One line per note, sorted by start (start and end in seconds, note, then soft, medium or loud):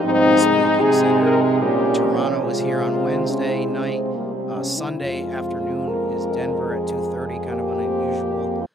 0.04 0.77 G#2 medium
0.04 0.76 C4 medium
0.04 0.42 C4 loud
0.04 0.83 D#4 loud
0.42 1.64 G#3 loud
0.81 1.63 C3 medium
0.81 1.60 C4 medium
0.81 1.21 G#4 loud
1.22 1.43 A#4 loud
1.42 1.62 G#4 loud
1.60 2.28 A#2 medium
1.60 2.05 G3 medium
1.60 2.46 C#4 medium
1.60 2.14 G4 loud
2.04 2.44 F3 medium
2.43 4.11 C3 medium
2.43 4.17 G#3 medium
2.43 4.53 C4 medium
2.43 3.31 F4 medium
3.30 3.51 C#4 medium
3.50 3.73 E4 medium
3.72 3.92 C#4 medium
3.93 4.12 C4 medium
4.13 4.65 C3 medium
4.13 4.66 G3 medium
4.13 4.34 A#3 medium
4.35 4.56 C4 medium
4.56 4.79 C#4 medium
4.78 5.00 E4 medium
4.99 8.67 F2 medium
4.99 7.44 G#3 medium
4.99 5.90 F4 medium
5.88 6.33 A#3 medium
5.88 6.72 A#4 medium
6.31 7.48 G#3 medium
6.71 7.49 G#4 medium
7.47 7.88 A#3 medium
7.47 8.67 A#3 medium
7.47 8.60 G4 medium
7.86 8.25 C4 medium
8.24 8.63 A#3 medium
8.62 8.67 C4 medium
8.62 8.67 F4 medium